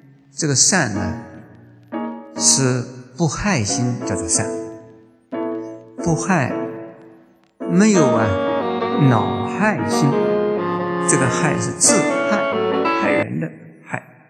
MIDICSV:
0, 0, Header, 1, 6, 480
1, 0, Start_track
1, 0, Tempo, 327154
1, 103, Time_signature, 3, 2, 24, 8
1, 19405, End_track
2, 0, Start_track
2, 0, Title_t, "Grand piano"
2, 0, Program_c, 0, 0
2, 1375, Note_on_c, 0, 58, 54
2, 1394, Note_on_c, 0, 63, 51
2, 1405, Note_on_c, 0, 68, 47
2, 1406, Note_on_c, 0, 73, 59
2, 1532, Note_off_c, 0, 58, 0
2, 1542, Note_off_c, 0, 63, 0
2, 1547, Note_off_c, 0, 68, 0
2, 1548, Note_off_c, 0, 73, 0
2, 2816, Note_on_c, 0, 58, 56
2, 2829, Note_on_c, 0, 63, 48
2, 2837, Note_on_c, 0, 68, 53
2, 2843, Note_on_c, 0, 73, 63
2, 2975, Note_off_c, 0, 58, 0
2, 2982, Note_off_c, 0, 63, 0
2, 2986, Note_off_c, 0, 68, 0
2, 2988, Note_off_c, 0, 73, 0
2, 3458, Note_on_c, 0, 58, 56
2, 3464, Note_on_c, 0, 63, 49
2, 3473, Note_on_c, 0, 68, 47
2, 3483, Note_on_c, 0, 73, 62
2, 3741, Note_off_c, 0, 58, 0
2, 3743, Note_off_c, 0, 63, 0
2, 3748, Note_off_c, 0, 68, 0
2, 3753, Note_off_c, 0, 73, 0
2, 5388, Note_on_c, 0, 61, 53
2, 5402, Note_on_c, 0, 66, 49
2, 5409, Note_on_c, 0, 71, 48
2, 5425, Note_on_c, 0, 77, 54
2, 5668, Note_off_c, 0, 61, 0
2, 5675, Note_off_c, 0, 66, 0
2, 5678, Note_off_c, 0, 71, 0
2, 5686, Note_off_c, 0, 77, 0
2, 5873, Note_on_c, 0, 59, 51
2, 5889, Note_on_c, 0, 64, 44
2, 5891, Note_on_c, 0, 69, 45
2, 5895, Note_on_c, 0, 73, 56
2, 6151, Note_off_c, 0, 59, 0
2, 6158, Note_off_c, 0, 64, 0
2, 6160, Note_off_c, 0, 69, 0
2, 6162, Note_off_c, 0, 73, 0
2, 6366, Note_on_c, 0, 59, 50
2, 6373, Note_on_c, 0, 64, 44
2, 6377, Note_on_c, 0, 69, 45
2, 6396, Note_on_c, 0, 76, 51
2, 6637, Note_off_c, 0, 59, 0
2, 6641, Note_off_c, 0, 64, 0
2, 6643, Note_off_c, 0, 69, 0
2, 6652, Note_off_c, 0, 76, 0
2, 7809, Note_on_c, 0, 59, 55
2, 7815, Note_on_c, 0, 64, 55
2, 7827, Note_on_c, 0, 69, 53
2, 7838, Note_on_c, 0, 73, 66
2, 8080, Note_off_c, 0, 59, 0
2, 8083, Note_off_c, 0, 64, 0
2, 8089, Note_off_c, 0, 69, 0
2, 8094, Note_off_c, 0, 73, 0
2, 8770, Note_on_c, 0, 59, 46
2, 8790, Note_on_c, 0, 69, 42
2, 8791, Note_on_c, 0, 64, 42
2, 8801, Note_on_c, 0, 73, 49
2, 9040, Note_off_c, 0, 59, 0
2, 9050, Note_off_c, 0, 69, 0
2, 9051, Note_off_c, 0, 64, 0
2, 9056, Note_off_c, 0, 73, 0
2, 9523, Note_on_c, 0, 59, 52
2, 9530, Note_on_c, 0, 64, 50
2, 9540, Note_on_c, 0, 69, 50
2, 9543, Note_on_c, 0, 73, 61
2, 9693, Note_off_c, 0, 59, 0
2, 9697, Note_off_c, 0, 64, 0
2, 9702, Note_off_c, 0, 69, 0
2, 9703, Note_off_c, 0, 73, 0
2, 11153, Note_on_c, 0, 59, 45
2, 11158, Note_on_c, 0, 64, 39
2, 11168, Note_on_c, 0, 69, 41
2, 11179, Note_on_c, 0, 73, 54
2, 11431, Note_off_c, 0, 59, 0
2, 11433, Note_off_c, 0, 64, 0
2, 11439, Note_off_c, 0, 69, 0
2, 11444, Note_off_c, 0, 73, 0
2, 11637, Note_on_c, 0, 58, 58
2, 11650, Note_on_c, 0, 63, 54
2, 11661, Note_on_c, 0, 68, 54
2, 11668, Note_on_c, 0, 73, 63
2, 11913, Note_off_c, 0, 58, 0
2, 11919, Note_off_c, 0, 63, 0
2, 11925, Note_off_c, 0, 68, 0
2, 11928, Note_off_c, 0, 73, 0
2, 12416, Note_on_c, 0, 58, 61
2, 12425, Note_on_c, 0, 63, 57
2, 12429, Note_on_c, 0, 68, 52
2, 12444, Note_on_c, 0, 75, 66
2, 12578, Note_off_c, 0, 58, 0
2, 12583, Note_off_c, 0, 63, 0
2, 12585, Note_off_c, 0, 68, 0
2, 12592, Note_off_c, 0, 75, 0
2, 13072, Note_on_c, 0, 56, 53
2, 13076, Note_on_c, 0, 61, 51
2, 13085, Note_on_c, 0, 66, 47
2, 13102, Note_on_c, 0, 71, 57
2, 13349, Note_off_c, 0, 56, 0
2, 13350, Note_off_c, 0, 61, 0
2, 13355, Note_off_c, 0, 66, 0
2, 13364, Note_off_c, 0, 71, 0
2, 14346, Note_on_c, 0, 58, 66
2, 14349, Note_on_c, 0, 63, 60
2, 14361, Note_on_c, 0, 68, 60
2, 14362, Note_on_c, 0, 70, 74
2, 14962, Note_off_c, 0, 58, 0
2, 14964, Note_off_c, 0, 63, 0
2, 14969, Note_off_c, 0, 68, 0
2, 14970, Note_off_c, 0, 70, 0
2, 14989, Note_on_c, 0, 59, 49
2, 14997, Note_on_c, 0, 65, 47
2, 15010, Note_on_c, 0, 70, 47
2, 15017, Note_on_c, 0, 75, 54
2, 15713, Note_off_c, 0, 59, 0
2, 15717, Note_off_c, 0, 65, 0
2, 15724, Note_off_c, 0, 70, 0
2, 15727, Note_off_c, 0, 75, 0
2, 16434, Note_on_c, 0, 59, 56
2, 16442, Note_on_c, 0, 65, 53
2, 16451, Note_on_c, 0, 70, 51
2, 16456, Note_on_c, 0, 75, 61
2, 16705, Note_off_c, 0, 59, 0
2, 16709, Note_off_c, 0, 65, 0
2, 16714, Note_off_c, 0, 70, 0
2, 16716, Note_off_c, 0, 75, 0
2, 17357, Note_on_c, 0, 59, 51
2, 17370, Note_on_c, 0, 64, 47
2, 17379, Note_on_c, 0, 69, 43
2, 17385, Note_on_c, 0, 73, 54
2, 18093, Note_off_c, 0, 59, 0
2, 18100, Note_off_c, 0, 64, 0
2, 18105, Note_off_c, 0, 69, 0
2, 18108, Note_off_c, 0, 73, 0
2, 18635, Note_on_c, 0, 61, 73
2, 18638, Note_on_c, 0, 66, 67
2, 18641, Note_on_c, 0, 71, 68
2, 18656, Note_on_c, 0, 74, 76
2, 18800, Note_off_c, 0, 61, 0
2, 18801, Note_off_c, 0, 66, 0
2, 18803, Note_off_c, 0, 71, 0
2, 18810, Note_off_c, 0, 74, 0
2, 19294, Note_on_c, 0, 58, 52
2, 19302, Note_on_c, 0, 68, 52
2, 19303, Note_on_c, 0, 63, 50
2, 19323, Note_on_c, 0, 72, 60
2, 19405, Note_off_c, 0, 58, 0
2, 19405, Note_off_c, 0, 63, 0
2, 19405, Note_off_c, 0, 68, 0
2, 19405, Note_off_c, 0, 72, 0
2, 19405, End_track
3, 0, Start_track
3, 0, Title_t, "Tenor saxophone"
3, 0, Program_c, 1, 66
3, 11674, Note_on_c, 1, 63, 83
3, 11982, Note_on_c, 1, 61, 83
3, 12004, Note_off_c, 1, 63, 0
3, 12640, Note_on_c, 1, 58, 83
3, 12662, Note_off_c, 1, 61, 0
3, 12923, Note_off_c, 1, 58, 0
3, 12930, Note_on_c, 1, 58, 76
3, 14294, Note_off_c, 1, 58, 0
3, 14555, Note_on_c, 1, 58, 88
3, 14819, Note_off_c, 1, 58, 0
3, 14848, Note_on_c, 1, 56, 86
3, 15518, Note_on_c, 1, 53, 83
3, 15540, Note_off_c, 1, 56, 0
3, 15799, Note_off_c, 1, 53, 0
3, 15837, Note_on_c, 1, 53, 82
3, 17184, Note_off_c, 1, 53, 0
3, 17433, Note_on_c, 1, 62, 94
3, 17753, Note_on_c, 1, 61, 87
3, 17775, Note_off_c, 1, 62, 0
3, 18392, Note_on_c, 1, 57, 91
3, 18414, Note_off_c, 1, 61, 0
3, 18672, Note_off_c, 1, 57, 0
3, 18678, Note_on_c, 1, 57, 82
3, 18827, Note_off_c, 1, 57, 0
3, 18848, Note_on_c, 1, 64, 103
3, 19154, Note_on_c, 1, 62, 98
3, 19176, Note_off_c, 1, 64, 0
3, 19405, Note_off_c, 1, 62, 0
3, 19405, End_track
4, 0, Start_track
4, 0, Title_t, "Tenor saxophone"
4, 0, Program_c, 2, 66
4, 11661, Note_on_c, 2, 58, 75
4, 11981, Note_off_c, 2, 58, 0
4, 11981, Note_on_c, 2, 58, 71
4, 12620, Note_on_c, 2, 54, 64
4, 12642, Note_off_c, 2, 58, 0
4, 12898, Note_off_c, 2, 54, 0
4, 12906, Note_on_c, 2, 54, 68
4, 14283, Note_off_c, 2, 54, 0
4, 14530, Note_on_c, 2, 54, 70
4, 14805, Note_off_c, 2, 54, 0
4, 14834, Note_on_c, 2, 53, 73
4, 15503, Note_on_c, 2, 49, 66
4, 15525, Note_off_c, 2, 53, 0
4, 15791, Note_off_c, 2, 49, 0
4, 15800, Note_on_c, 2, 49, 73
4, 17166, Note_off_c, 2, 49, 0
4, 17403, Note_on_c, 2, 59, 77
4, 17724, Note_on_c, 2, 57, 80
4, 17746, Note_off_c, 2, 59, 0
4, 18382, Note_on_c, 2, 54, 72
4, 18404, Note_off_c, 2, 57, 0
4, 18667, Note_off_c, 2, 54, 0
4, 18689, Note_on_c, 2, 54, 66
4, 18833, Note_off_c, 2, 54, 0
4, 18859, Note_on_c, 2, 61, 82
4, 19142, Note_on_c, 2, 59, 82
4, 19164, Note_off_c, 2, 61, 0
4, 19405, Note_off_c, 2, 59, 0
4, 19405, End_track
5, 0, Start_track
5, 0, Title_t, "Upright bass"
5, 0, Program_c, 3, 32
5, 576, Note_on_c, 3, 34, 61
5, 1344, Note_off_c, 3, 34, 0
5, 2010, Note_on_c, 3, 34, 65
5, 2784, Note_off_c, 3, 34, 0
5, 3457, Note_on_c, 3, 34, 72
5, 4229, Note_off_c, 3, 34, 0
5, 4893, Note_on_c, 3, 34, 62
5, 5668, Note_off_c, 3, 34, 0
5, 6357, Note_on_c, 3, 34, 67
5, 7122, Note_off_c, 3, 34, 0
5, 7803, Note_on_c, 3, 34, 69
5, 8565, Note_off_c, 3, 34, 0
5, 9241, Note_on_c, 3, 34, 67
5, 10004, Note_off_c, 3, 34, 0
5, 11633, Note_on_c, 3, 39, 77
5, 11920, Note_off_c, 3, 39, 0
5, 12100, Note_on_c, 3, 46, 75
5, 12575, Note_off_c, 3, 46, 0
5, 12587, Note_on_c, 3, 44, 77
5, 13058, Note_off_c, 3, 44, 0
5, 13069, Note_on_c, 3, 42, 70
5, 13529, Note_off_c, 3, 42, 0
5, 13538, Note_on_c, 3, 41, 81
5, 14012, Note_off_c, 3, 41, 0
5, 14018, Note_on_c, 3, 37, 74
5, 14488, Note_off_c, 3, 37, 0
5, 14497, Note_on_c, 3, 34, 75
5, 14970, Note_off_c, 3, 34, 0
5, 14990, Note_on_c, 3, 30, 81
5, 15456, Note_off_c, 3, 30, 0
5, 15468, Note_on_c, 3, 32, 84
5, 15935, Note_off_c, 3, 32, 0
5, 15949, Note_on_c, 3, 34, 72
5, 16405, Note_off_c, 3, 34, 0
5, 16414, Note_on_c, 3, 41, 83
5, 16886, Note_off_c, 3, 41, 0
5, 16897, Note_on_c, 3, 42, 75
5, 17367, Note_off_c, 3, 42, 0
5, 17374, Note_on_c, 3, 47, 75
5, 17845, Note_off_c, 3, 47, 0
5, 17856, Note_on_c, 3, 45, 80
5, 18325, Note_off_c, 3, 45, 0
5, 18332, Note_on_c, 3, 44, 74
5, 18796, Note_off_c, 3, 44, 0
5, 19281, Note_on_c, 3, 38, 82
5, 19405, Note_off_c, 3, 38, 0
5, 19405, End_track
6, 0, Start_track
6, 0, Title_t, "Muted upright bass strokes"
6, 11932, Note_on_c, 9, 29, 35
6, 12079, Note_off_c, 9, 29, 0
6, 19405, End_track
0, 0, End_of_file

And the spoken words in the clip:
这个善呢是不害心，叫做善；不害没有啊恼害心，这个害是自害，害人的。